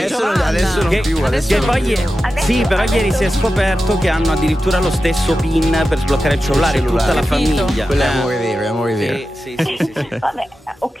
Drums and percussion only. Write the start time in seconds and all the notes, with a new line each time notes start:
0.36 kick, closed hi-hat, ride, tambourine
0.47 closed hi-hat
0.58 open hi-hat, ride, tambourine
0.70 closed hi-hat, tambourine
0.81 kick, closed hi-hat, ride, tambourine
0.93 closed hi-hat
1.04 open hi-hat, ride, tambourine
1.16 closed hi-hat, tambourine
1.27 kick, closed hi-hat, ride, tambourine
1.39 closed hi-hat
1.50 open hi-hat, ride, tambourine
1.62 closed hi-hat, tambourine
1.73 kick, closed hi-hat, ride, tambourine
1.85 closed hi-hat
1.96 open hi-hat, ride, tambourine
2.08 closed hi-hat, tambourine
2.19 kick, closed hi-hat, ride, tambourine
2.30 closed hi-hat
2.42 open hi-hat, ride, tambourine
2.53 closed hi-hat, tambourine
2.65 kick, closed hi-hat, ride, tambourine
2.76 closed hi-hat
2.87 open hi-hat, ride, tambourine
2.99 closed hi-hat, tambourine
3.10 kick, closed hi-hat, ride, tambourine
3.22 closed hi-hat
3.33 open hi-hat, ride, tambourine
3.45 closed hi-hat, tambourine
3.56 kick, closed hi-hat, ride, tambourine
3.68 closed hi-hat
3.79 open hi-hat, ride, tambourine
3.91 closed hi-hat, tambourine
4.02 kick, closed hi-hat, ride, tambourine
4.14 closed hi-hat
4.25 open hi-hat, ride, tambourine
4.37 closed hi-hat, tambourine
4.48 kick, closed hi-hat, ride, tambourine
4.59 closed hi-hat
4.71 open hi-hat, ride, tambourine
4.82 closed hi-hat, tambourine
4.93 kick, closed hi-hat, ride, tambourine
5.05 closed hi-hat
5.16 open hi-hat, ride, tambourine
5.28 closed hi-hat, tambourine
5.39 kick, closed hi-hat, ride, tambourine
5.51 closed hi-hat
5.62 open hi-hat, ride, tambourine
5.74 closed hi-hat, tambourine
5.85 kick, closed hi-hat, ride, tambourine
5.97 closed hi-hat
6.08 open hi-hat, ride, tambourine
6.20 closed hi-hat, tambourine
6.31 kick, closed hi-hat, ride, tambourine
6.43 closed hi-hat
6.54 open hi-hat, ride, tambourine
6.66 closed hi-hat, tambourine
6.77 kick, closed hi-hat, ride, tambourine
6.88 closed hi-hat
7.00 open hi-hat, ride, tambourine
7.11 closed hi-hat, tambourine
7.23 kick, closed hi-hat, ride, tambourine
7.34 closed hi-hat
7.45 open hi-hat, ride, tambourine
7.57 closed hi-hat, tambourine
7.68 kick, snare
7.91 kick, crash